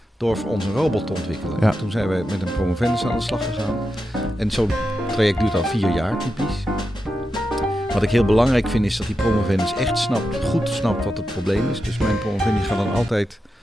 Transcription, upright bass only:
0, 0, Header, 1, 3, 480
1, 0, Start_track
1, 0, Key_signature, -3, "major"
1, 0, Tempo, 281030
1, 526, Time_signature, 4, 2, 24, 8
1, 22344, End_track
2, 0, Start_track
2, 0, Title_t, "Upright bass"
2, 0, Program_c, 0, 32
2, 4378, Note_on_c, 0, 39, 71
2, 5095, Note_off_c, 0, 39, 0
2, 5152, Note_on_c, 0, 40, 65
2, 5322, Note_off_c, 0, 40, 0
2, 5335, Note_on_c, 0, 34, 81
2, 6054, Note_off_c, 0, 34, 0
2, 6284, Note_on_c, 0, 34, 77
2, 7200, Note_off_c, 0, 34, 0
2, 7253, Note_on_c, 0, 33, 79
2, 8165, Note_off_c, 0, 33, 0
2, 8209, Note_on_c, 0, 32, 78
2, 9122, Note_off_c, 0, 32, 0
2, 9165, Note_on_c, 0, 39, 75
2, 10080, Note_off_c, 0, 39, 0
2, 10125, Note_on_c, 0, 38, 79
2, 11040, Note_off_c, 0, 38, 0
2, 11091, Note_on_c, 0, 31, 80
2, 12003, Note_off_c, 0, 31, 0
2, 12049, Note_on_c, 0, 36, 74
2, 12962, Note_off_c, 0, 36, 0
2, 13008, Note_on_c, 0, 31, 81
2, 13455, Note_off_c, 0, 31, 0
2, 13490, Note_on_c, 0, 28, 73
2, 13936, Note_off_c, 0, 28, 0
2, 13954, Note_on_c, 0, 29, 79
2, 14874, Note_off_c, 0, 29, 0
2, 14922, Note_on_c, 0, 34, 81
2, 15372, Note_off_c, 0, 34, 0
2, 15395, Note_on_c, 0, 38, 81
2, 15848, Note_off_c, 0, 38, 0
2, 15877, Note_on_c, 0, 39, 82
2, 16602, Note_off_c, 0, 39, 0
2, 16842, Note_on_c, 0, 46, 83
2, 17565, Note_off_c, 0, 46, 0
2, 17611, Note_on_c, 0, 41, 67
2, 17789, Note_off_c, 0, 41, 0
2, 17797, Note_on_c, 0, 46, 83
2, 18397, Note_off_c, 0, 46, 0
2, 18430, Note_on_c, 0, 44, 62
2, 18587, Note_off_c, 0, 44, 0
2, 18596, Note_on_c, 0, 40, 69
2, 18750, Note_off_c, 0, 40, 0
2, 18769, Note_on_c, 0, 39, 80
2, 19488, Note_off_c, 0, 39, 0
2, 19733, Note_on_c, 0, 44, 80
2, 20195, Note_off_c, 0, 44, 0
2, 20207, Note_on_c, 0, 46, 89
2, 20663, Note_off_c, 0, 46, 0
2, 20673, Note_on_c, 0, 39, 85
2, 20952, Note_off_c, 0, 39, 0
2, 21161, Note_on_c, 0, 41, 92
2, 21628, Note_off_c, 0, 41, 0
2, 21640, Note_on_c, 0, 43, 79
2, 22103, Note_off_c, 0, 43, 0
2, 22114, Note_on_c, 0, 34, 87
2, 22344, Note_off_c, 0, 34, 0
2, 22344, End_track
3, 0, Start_track
3, 0, Title_t, "Muted upright bass strokes"
3, 6108, Note_on_c, 9, 29, 36
3, 6279, Note_off_c, 9, 29, 0
3, 16660, Note_on_c, 9, 29, 38
3, 16831, Note_off_c, 9, 29, 0
3, 19527, Note_on_c, 9, 29, 35
3, 19698, Note_off_c, 9, 29, 0
3, 20976, Note_on_c, 9, 29, 41
3, 21146, Note_off_c, 9, 29, 0
3, 22344, End_track
0, 0, End_of_file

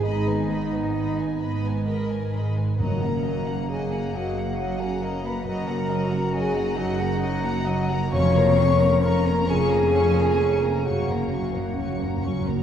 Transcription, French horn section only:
0, 0, Header, 1, 2, 480
1, 0, Start_track
1, 0, Tempo, 916031
1, 23, Time_signature, 6, 3, 24, 8
1, 1943, Tempo, 878477
1, 3863, Tempo, 902256
1, 4823, Tempo, 918836
1, 6703, End_track
2, 0, Start_track
2, 0, Title_t, "French horn section"
2, 0, Program_c, 0, 60
2, 16, Note_on_c, 0, 63, 111
2, 1225, Note_off_c, 0, 63, 0
2, 1462, Note_on_c, 0, 70, 90
2, 1917, Note_off_c, 0, 70, 0
2, 1939, Note_on_c, 0, 68, 85
2, 2181, Note_off_c, 0, 68, 0
2, 2189, Note_on_c, 0, 66, 88
2, 2538, Note_off_c, 0, 66, 0
2, 2540, Note_on_c, 0, 68, 77
2, 2658, Note_on_c, 0, 70, 103
2, 2661, Note_off_c, 0, 68, 0
2, 2776, Note_off_c, 0, 70, 0
2, 2795, Note_on_c, 0, 71, 93
2, 2902, Note_on_c, 0, 70, 117
2, 2907, Note_off_c, 0, 71, 0
2, 3378, Note_off_c, 0, 70, 0
2, 3379, Note_on_c, 0, 68, 99
2, 3617, Note_off_c, 0, 68, 0
2, 3617, Note_on_c, 0, 66, 112
2, 4344, Note_on_c, 0, 73, 127
2, 4345, Note_off_c, 0, 66, 0
2, 4810, Note_off_c, 0, 73, 0
2, 4814, Note_on_c, 0, 70, 114
2, 5053, Note_off_c, 0, 70, 0
2, 5056, Note_on_c, 0, 68, 127
2, 5781, Note_off_c, 0, 68, 0
2, 5783, Note_on_c, 0, 66, 90
2, 6703, Note_off_c, 0, 66, 0
2, 6703, End_track
0, 0, End_of_file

